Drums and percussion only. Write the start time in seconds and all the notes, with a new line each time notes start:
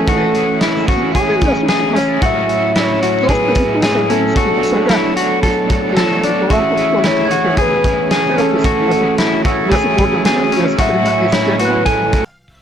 0.08 kick, closed hi-hat
0.34 closed hi-hat
0.61 snare, closed hi-hat
0.88 kick, closed hi-hat
1.15 kick, closed hi-hat
1.41 kick, closed hi-hat
1.68 snare, closed hi-hat
1.96 closed hi-hat
2.22 kick, closed hi-hat
2.49 closed hi-hat
2.75 snare, closed hi-hat
3.02 closed hi-hat
3.28 kick, closed hi-hat
3.55 kick, closed hi-hat
3.82 snare, closed hi-hat
4.10 closed hi-hat
4.36 kick, closed hi-hat
4.63 closed hi-hat
4.89 snare, closed hi-hat
5.17 closed hi-hat
5.43 kick, closed hi-hat
5.70 kick, closed hi-hat
5.96 snare, closed hi-hat
6.23 closed hi-hat
6.50 kick, closed hi-hat
6.77 closed hi-hat
7.03 snare, closed hi-hat
7.31 closed hi-hat
7.57 kick, closed hi-hat
7.84 kick, closed hi-hat
8.11 snare, closed hi-hat
8.38 closed hi-hat
8.64 kick, closed hi-hat
8.91 closed hi-hat
9.18 snare, closed hi-hat
9.45 kick, closed hi-hat
9.71 kick, closed hi-hat
9.98 kick, closed hi-hat
10.25 snare, closed hi-hat
10.52 closed hi-hat
10.78 kick, closed hi-hat
11.05 closed hi-hat
11.32 snare, closed hi-hat
11.59 closed hi-hat
11.86 kick, closed hi-hat
12.13 kick, closed hi-hat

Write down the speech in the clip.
nivel, si no de las últimas dos películas, al menos que nos haga este, recordar un poquito la trilogía original. Pero pues sí, Jurassic, Jurassic World Dominion ya se estrena este año en junio.